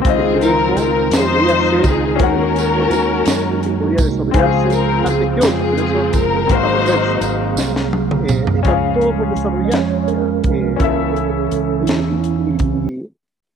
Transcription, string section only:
\new Staff \with { instrumentName = "String section" } { \time 6/8 \key des \major \tempo 4. = 56 << { aes'8 bes'8 bes'8 c''4 aes'8 | bes'2~ bes'8 r8 | aes'8 bes'8 aes'8 aes'4 bes'8 | c''4 r2 |
r2. | r2. | } \\ { <c' f'>4. <ees' f'>4. | <des' ges'>2~ <des' ges'>8 r8 | <c' f'>4. <c' f'>4. | <ees' ges'>4. r4. |
r2. | r2. | } >> }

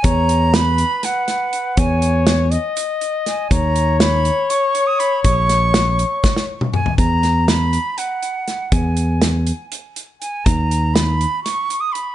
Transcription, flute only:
\new Staff \with { instrumentName = "Flute" } { \time 7/8 \key e \lydian \tempo 4 = 121 ais''4 b''4 fis''4. | gis''4 r2 gis''8 | ais''4 b''4 cis'''8. dis'''16 b''8 | cis'''2~ cis'''8 r8 gis''8 |
ais''4 b''4 fis''4. | gis''4 r2 gis''8 | ais''4 b''4 cis'''8. dis'''16 b''8 | }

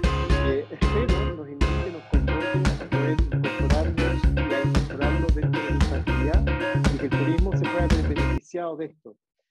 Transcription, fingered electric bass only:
\new Staff \with { instrumentName = "Fingered electric bass" } { \clef bass \time 4/4 \key des \major \tempo 4 = 114 des,8 des,8 r8 des,8 des,8 r8 des,8 r8 | des,8 r16 des8 r16 c8 r16 des16 r16 des,16 ees,8 c,8 | des,8 r16 des8 r16 des,8 r16 des16 r16 des,16 ees,8 c,8 | des,8 r16 des8 r16 c8 r16 des16 r16 des,16 ees,8 c,8 | }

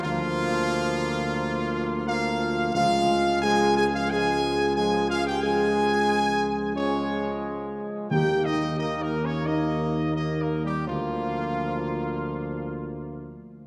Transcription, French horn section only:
\new Staff \with { instrumentName = "French horn section" } { \time 4/4 \key bes \dorian \tempo 4 = 89 f2. f'4 | f'4 aes'8 aes'16 f'16 aes'4 aes'8 f'16 g'16 | aes'2 des'4 r4 | g'8 ees'8 \tuplet 3/2 { ees'8 bes8 des'8 } ees'4 \tuplet 3/2 { ees'8 bes8 g8 } |
f2. r4 | }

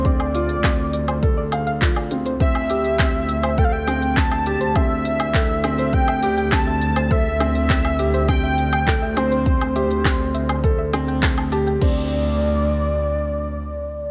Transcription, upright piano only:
\new Staff \with { instrumentName = "Upright piano" } { \time 4/4 \key a \phrygian \tempo 4 = 102 c'8 f'8 c'8 r8 a'8 f''8 f'8 c'8 | c'8 g'8 c'8 r8 a'8 c'8 c'8 g'8 | c'8 r8 a'8 c'8 c'8 g'8 c'8 r8 | a'8 c'8 c'8 g'8 c'8 r8 a'8 c'8 |
c'8 g'8 c'8 r8 a'8 c'8 c'8 g'8 | c'8 r2. r8 | }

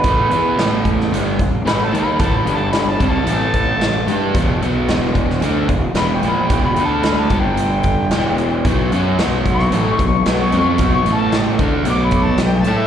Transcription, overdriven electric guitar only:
\new Staff \with { instrumentName = "Overdriven electric guitar" } { \clef bass \time 4/4 \key a \major \tempo 4 = 112 <a, e a>8 <e b e'>8 <a, e a>4 <g, d g>8 <a, e>8 <a, e a>8 <dis ais dis'>8 | <a, e a>8 <g, d g>4 <c g c'>8 <a, e a>4 <a, e>8 <g d' g'>8 | <e, b, e>8 <b, fis b>8 <e, b, e>4 <d a d'>8 <e, b,>8 <e, b, e>8 <ais, f ais>8 | <e, b, e>8 <d a d'>4 <g, d g>4. <e, b, e>4 |
<b, fis b>8 <fis cis' fis'>8 <b, fis b>4 <a, e a>8 <b, fis>8 <b, fis b>8 <f c' f'>8 | <b, fis b>8 <a, e a>4 <d a d'>8 <b, fis b>4 <b, fis>8 <a e' a'>8 | }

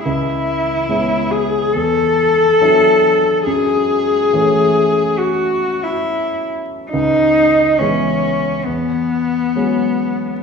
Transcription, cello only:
\new Staff \with { instrumentName = "Cello" } { \time 4/4 \key e \major \tempo 4 = 69 e'4. gis'8 a'2 | gis'2 fis'8. e'8. r8 | dis'4 cis'4 b2 | }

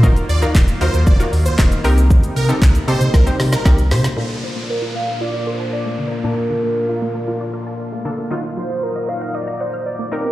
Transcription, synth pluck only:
\new Staff \with { instrumentName = "Synth pluck" } { \time 4/4 \key bes \major \tempo 4 = 116 <ees' f' ges' bes'>8 r16 <ees' f' ges' bes'>8 r16 <ees' f' ges' bes'>8 r16 <ees' f' ges' bes'>8 r16 <ees' f' ges' bes'>8 <c' ees' g' bes'>8~ | <c' ees' g' bes'>8 r16 <c' ees' g' a'>8 r16 <c' ees' g' a'>8 r16 <c' ees' g' c''>8 r16 <c' ees' g' bes'>8 r8 | <bes d' a'>1 | <bes d' a''>2.~ <bes d' a''>8 <bes d' a'>8 |
<ges ees' f'>2.~ <ges ees' f'>8 <c' ees' bes'>8 | }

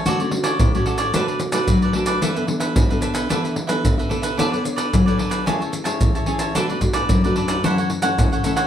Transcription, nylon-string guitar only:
\new Staff \with { instrumentName = "Nylon-string guitar" } { \time 4/4 \key b \dorian \tempo 4 = 111 << { <a cis' fis'>16 <a cis' fis'>16 <a cis' fis'>8. <a cis' fis'>8. <a d' fis'>8 r16 <a d' fis'>8. <a d' fis'>8 | <b d' a'>16 <b d' a'>16 <b d' a'>8. <b d' a'>8. <b d' a'>8 r16 <b d' a'>8. <b d' a'>16 r16 | <d' a' cis''>16 <d' a' cis''>16 <d' a' cis''>8. <d' a' cis''>8. <cis' e' gis'>8. <cis' e' gis'>8. <cis' e' gis'>8 | <a d' fis'>16 <a d' fis'>16 <a d' fis'>8. <a d' fis'>8. <e a cis'>8. <e a cis'>8. <e a cis'>16 r16 | } \\ { d4 a,4 b,4 fis4 | e4 b,4 e4 b,4 | b4 fis4 a4 e4 | b,4 fis,4 fis,4 cis4 | } >> }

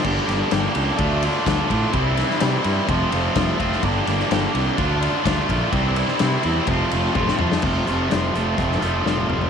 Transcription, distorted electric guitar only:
\new Staff \with { instrumentName = "Distorted electric guitar" } { \time 4/4 \key f \major \tempo 4 = 127 <g, d g bes d' g'>8 <g bes d' g'>8 <g, d g bes d' g'>8 <g bes d' g'>8 <d a d' f'>8 <a d' f'>8 <d a d' f'>8 <a d' f'>8 | <c e g c' e'>8 <g c' e'>8 <c e g c' e'>8 <g c' e'>8 <f, c f a c' f'>8 <f a c' f'>8 <f a c' f'>8 <f a c' f'>8 | <g, d g bes d' g'>8 <g bes d' g'>8 <g, d g bes d' g'>8 <g bes d' g'>8 <d a d' f'>8 <a d' f'>8 <d a d' f'>8 <a d' f'>8 | <c e g c' e'>8 <g c' e'>8 <c e g c' e'>8 <g c' e'>8 <f, c f a c' f'>8 <f a c' f'>8 <f a c' f'>8 <f a c' f'>8 |
<f, c f a c' f'>8 <f a c' f'>4 <f a c' f'>4 <f a c' f'>8 <f, c f a c' f'>8 <f a c' f'>8 | }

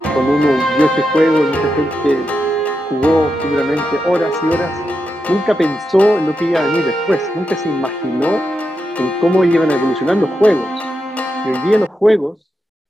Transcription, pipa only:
\new Staff \with { instrumentName = "Pipa" } { \clef bass \time 4/4 \tempo 4 = 81 <f c'>8 <f c'>16 <f c'>16 <f c'>8 <f c'>16 <f c'>16 <f c'>8 <f c'>16 <f c'>16 <f c'>8 <f c'>8 | <ees bes>8 <ees bes>16 <ees bes>16 <ees bes>8 <ees bes>16 <ees bes>16 <f c'>8 <f c'>16 <f c'>16 <f c'>8 <f c'>8 | <f c'>8 <f c'>16 <f c'>16 <f c'>8 <f c'>8 <f c'>8 <f c'>8 <f c'>8 <f c'>16 <f c'>16 | <f c'>8 <f c'>16 <f c'>16 <f c'>8 <f c'>8 <f c'>8 <f c'>8 <f c'>8 <f c'>16 <f c'>16 | }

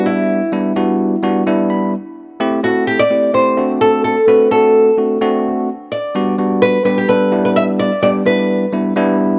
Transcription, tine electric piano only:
\new Staff \with { instrumentName = "Tine electric piano" } { \time 4/4 \key e \minor \tempo 4 = 128 << { r2. e''8 b''8 | r1 | r1 | r1 |
r1 | } \\ { <g b d' e'>8 r8 <g b d' e'>8 <g b d' fis'>4 <g b d' fis'>8 <g b d' e'>4 | r4 <a c' e' g'>8 <a c' e' a'>4 <a c' e' g'>8 <a c' e' g'>8 <a c' d' fis'>8~ | <a c' d' fis'>8 r8 <a c' d' fis'>8 <a c' d' fis'>4 <a c' d' fis'>8 <a c' d' fis'>4 | r4 <g b d' fis'>8 <g b d' fis'>4 <g b d' g'>8 <g b d' a'>8 <g b d' e'>8~ |
<g b d' e'>8 r8 <g b d' g'>8 <g b d' e'>4 <g b d' e'>8 <g b d' e'>4 | } >> }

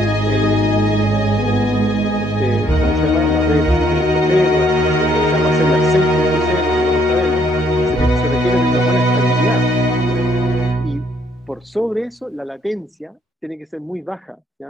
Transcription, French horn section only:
\new Staff \with { instrumentName = "French horn section" } { \time 4/4 \key ees \minor \tempo 4 = 90 ees'4. des'8 ces'4. r8 | ees'4. f'8 ges'4. aes'8 | ges'4. f'8 ges'4. ges'8 | b2 dis'4 f'4 |
r1 | }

